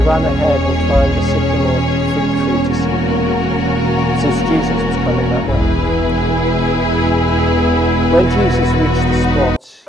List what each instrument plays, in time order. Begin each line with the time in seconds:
Already playing: double bass section E1, cello section E2, french horn section G#3 C#4, viola section C#4, violin section G#4 C#5
0.95 taiko
2.72 french horn section F#3 A#3, violin section F#4 A#4
5.50 double bass section E1, cello section E2, french horn section G#3 B3, viola section E4, violin section G#4 B4, taiko
8.30 french horn section F#3, violin section F#4
9.01 viola section D#4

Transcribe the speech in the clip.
ran ahead and climbed a sycamore fig tree to see him, since Jesus was coming that way. When Jesus reached the spot,